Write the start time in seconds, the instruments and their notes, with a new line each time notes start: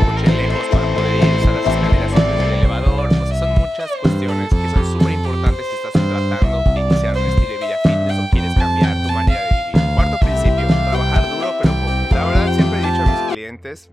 Already playing: picked electric bass A1, fiddle A4
0.00 twelve-string acoustic guitar A3 C4 E4 A4, kick, crash
0.17 fiddle A#4
0.23 twelve-string acoustic guitar A3 C4 E4 A4, snare, crash
0.29 fiddle C5
0.48 twelve-string acoustic guitar A3 C4 E4 A4, fiddle C5, crash
0.71 picked electric bass A1, twelve-string acoustic guitar A2 E3 A3 C4 E4 A4, kick, crash
0.96 picked electric bass A1, twelve-string acoustic guitar A3 C4 E4 A4, crash
1.19 twelve-string acoustic guitar A3 C4 E4 A4, snare, crash
1.41 twelve-string acoustic guitar A3 C4 E4 A4, kick
1.45 crash
1.64 picked electric bass A1, twelve-string acoustic guitar A2 E3 A3 C4 E4 A4
1.69 crash
1.82 snare
1.89 picked electric bass G1, twelve-string acoustic guitar A3 C4 E4 A4, kick
1.93 crash
2.12 picked electric bass A1, twelve-string acoustic guitar A3 C4 E4 A4, fiddle D5
2.16 snare, crash
2.37 picked electric bass C2, twelve-string acoustic guitar A3 C4 E4 A4, crash
2.63 picked electric bass C2, fiddle C5, kick, open hi-hat
2.86 picked electric bass C2, kick, open hi-hat
2.98 fiddle D5
3.10 snare, open hi-hat
3.31 fiddle E5, open hi-hat
3.56 kick, open hi-hat
3.80 fiddle C5, open hi-hat
4.04 picked electric bass G2, snare, open hi-hat
4.28 fiddle A4, open hi-hat
4.51 picked electric bass F2, fiddle A4, kick, open hi-hat
4.76 picked electric bass F2, fiddle G4, kick, open hi-hat
4.99 fiddle A4, snare, open hi-hat
5.23 fiddle G4, open hi-hat
5.46 fiddle C5, kick, open hi-hat
5.71 open hi-hat
5.94 picked electric bass G2, fiddle C5, snare, open hi-hat
6.18 open hi-hat
6.41 picked electric bass C2, fiddle E5, kick, open hi-hat
6.66 picked electric bass C2, kick, open hi-hat
6.76 fiddle D5
6.90 snare, open hi-hat
7.14 fiddle C5, open hi-hat
7.27 snare
7.37 kick, open hi-hat
7.61 fiddle E5, open hi-hat
7.84 picked electric bass G2, snare, open hi-hat
8.09 fiddle G5, open hi-hat
8.32 picked electric bass F2, kick, open hi-hat
8.37 fiddle G5
8.56 picked electric bass F2, fiddle A5, kick, open hi-hat
8.81 fiddle G5, snare, open hi-hat
9.04 open hi-hat
9.08 fiddle A5
9.27 fiddle F5, kick, open hi-hat
9.51 kick, open hi-hat
9.74 picked electric bass D2, fiddle F5, snare, open hi-hat
9.98 kick, open hi-hat
10.21 picked electric bass C2, twelve-string acoustic guitar C3 A3 C4 E4 G4, fiddle E5, kick, open hi-hat
10.44 picked electric bass C2, twelve-string acoustic guitar C4 E4 G4, kick, open hi-hat
10.57 fiddle F5
10.68 twelve-string acoustic guitar A3 C4 E4 G4, snare, open hi-hat
10.92 twelve-string acoustic guitar C4 E4 G4, fiddle G5, open hi-hat
11.14 twelve-string acoustic guitar C3 A3 C4 E4 G4, kick, open hi-hat
11.40 twelve-string acoustic guitar C4 E4 G4, fiddle E5, open hi-hat
11.63 picked electric bass C2, twelve-string acoustic guitar A3 C4 E4 G4, fiddle G5, snare, open hi-hat
11.87 twelve-string acoustic guitar C4 E4 G4, open hi-hat
12.11 picked electric bass F2, twelve-string acoustic guitar F3 A3 C4 F4 G4, fiddle F5, kick, open hi-hat
12.35 picked electric bass F2, twelve-string acoustic guitar C4 F4 G4, kick, open hi-hat
12.48 fiddle G5
12.58 twelve-string acoustic guitar A3 C4 F4 G4, snare, open hi-hat
12.83 twelve-string acoustic guitar C4 F4 G4, fiddle A5, open hi-hat
13.06 twelve-string acoustic guitar F3 A3 C4 F4 G4, kick, open hi-hat
13.29 twelve-string acoustic guitar F4 G4, open hi-hat